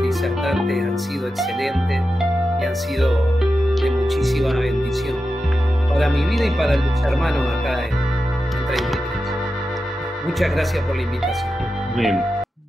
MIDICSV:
0, 0, Header, 1, 4, 480
1, 0, Start_track
1, 0, Tempo, 819672
1, 1749, Time_signature, 12, 3, 24, 8
1, 7284, End_track
2, 0, Start_track
2, 0, Title_t, "Electric slide guitar"
2, 0, Program_c, 0, 29
2, 0, Note_on_c, 0, 67, 78
2, 79, Note_off_c, 0, 67, 0
2, 89, Note_on_c, 0, 65, 67
2, 196, Note_off_c, 0, 65, 0
2, 217, Note_on_c, 0, 62, 71
2, 320, Note_off_c, 0, 62, 0
2, 330, Note_on_c, 0, 65, 93
2, 552, Note_off_c, 0, 65, 0
2, 811, Note_on_c, 0, 79, 85
2, 1266, Note_off_c, 0, 79, 0
2, 1292, Note_on_c, 0, 77, 71
2, 1514, Note_off_c, 0, 77, 0
2, 1532, Note_on_c, 0, 74, 73
2, 1753, Note_off_c, 0, 74, 0
2, 1764, Note_on_c, 0, 70, 77
2, 1990, Note_off_c, 0, 70, 0
2, 1999, Note_on_c, 0, 67, 81
2, 2227, Note_off_c, 0, 67, 0
2, 2235, Note_on_c, 0, 67, 92
2, 3649, Note_off_c, 0, 67, 0
2, 6574, Note_on_c, 0, 79, 85
2, 7030, Note_off_c, 0, 79, 0
2, 7054, Note_on_c, 0, 77, 75
2, 7277, Note_off_c, 0, 77, 0
2, 7284, End_track
3, 0, Start_track
3, 0, Title_t, "Tonewheel organ"
3, 0, Program_c, 1, 16
3, 0, Note_on_c, 1, 59, 65
3, 0, Note_on_c, 1, 62, 64
3, 0, Note_on_c, 1, 65, 58
3, 0, Note_on_c, 1, 69, 58
3, 1720, Note_off_c, 1, 69, 0
3, 1721, Note_off_c, 1, 65, 0
3, 1723, Note_off_c, 1, 59, 0
3, 1724, Note_off_c, 1, 62, 0
3, 1733, Note_on_c, 1, 62, 66
3, 1733, Note_on_c, 1, 81, 62
3, 1738, Note_on_c, 1, 59, 66
3, 1738, Note_on_c, 1, 65, 72
3, 4599, Note_off_c, 1, 62, 0
3, 4599, Note_off_c, 1, 81, 0
3, 4601, Note_off_c, 1, 59, 0
3, 4601, Note_off_c, 1, 65, 0
3, 4629, Note_on_c, 1, 71, 73
3, 4633, Note_on_c, 1, 62, 69
3, 4635, Note_on_c, 1, 65, 66
3, 4636, Note_on_c, 1, 69, 77
3, 7284, Note_off_c, 1, 62, 0
3, 7284, Note_off_c, 1, 65, 0
3, 7284, Note_off_c, 1, 69, 0
3, 7284, Note_off_c, 1, 71, 0
3, 7284, End_track
4, 0, Start_track
4, 0, Title_t, "Fingered electric bass"
4, 0, Program_c, 2, 33
4, 0, Note_on_c, 2, 41, 87
4, 284, Note_off_c, 2, 41, 0
4, 307, Note_on_c, 2, 43, 85
4, 1006, Note_off_c, 2, 43, 0
4, 1023, Note_on_c, 2, 41, 87
4, 1724, Note_off_c, 2, 41, 0
4, 1740, Note_on_c, 2, 38, 71
4, 2443, Note_off_c, 2, 38, 0
4, 2466, Note_on_c, 2, 35, 81
4, 3166, Note_off_c, 2, 35, 0
4, 3185, Note_on_c, 2, 38, 91
4, 3886, Note_off_c, 2, 38, 0
4, 3908, Note_on_c, 2, 36, 93
4, 4608, Note_off_c, 2, 36, 0
4, 4629, Note_on_c, 2, 35, 79
4, 5329, Note_off_c, 2, 35, 0
4, 5354, Note_on_c, 2, 31, 87
4, 6052, Note_off_c, 2, 31, 0
4, 6073, Note_on_c, 2, 29, 91
4, 6772, Note_off_c, 2, 29, 0
4, 6791, Note_on_c, 2, 31, 101
4, 7284, Note_off_c, 2, 31, 0
4, 7284, End_track
0, 0, End_of_file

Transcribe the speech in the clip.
disertantes han sido excelentes y han sido de muchísima bendición para mi vida y para los hermanos acá en, en 33. Muchas gracias por la invitación. Bien.